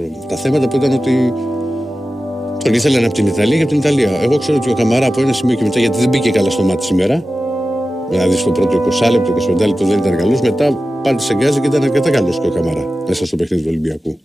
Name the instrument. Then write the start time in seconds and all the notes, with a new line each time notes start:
french horn
0.09 G2 B3 G4 D5
0.99 E4
1.86 B3 D4 D5
2.82 C4 E4 A4
3.73 C4 E4 G4
5.51 F#2 C4 A4 D5
6.38 B4
7.25 C4 C5 D5
7.89 A4
8.10 G2 B3 B4 D5
9.58 A4
9.79 B3 G4 D5
10.20 A4
10.62 C3 E4 G4
11.86 C5
12.29 B4
13.12 D3 D4 F#4 A4